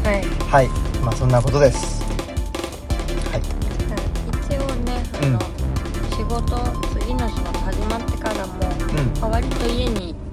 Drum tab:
HH |o---o---o---o---o---o-x-o---o---|o-x-o---o---o---o---o-x-ooo-o---|o---o---o---o---o---o-x-o---o---|o-x-o---o---o---o---o---o---o---|
SD |--o---o-o---------o-----o---o---|------o-o---o-o-o-------ooo-----|--o---o-o---------o-----o---o---|------o-o---o-o---o-o---o-------|
BD |o---------------o---o-----o-----|o---o---------------o-----------|o---------------o---o-----o-----|o---o---------------------------|

HH |o---o---o---o---o---o-x-o---o---|o-x-o---o---o---o---o-x-ooo-o---|o---o---o---o---o---ooooo---o---|
SD |--o---o-o---------o-----o---o---|------o-o---o-o-o-------ooo-----|--o---o-o---------o-ooooo---o---|
BD |o---------------o---o-----o-----|o---o---------------o-----------|o---------------o---------o-----|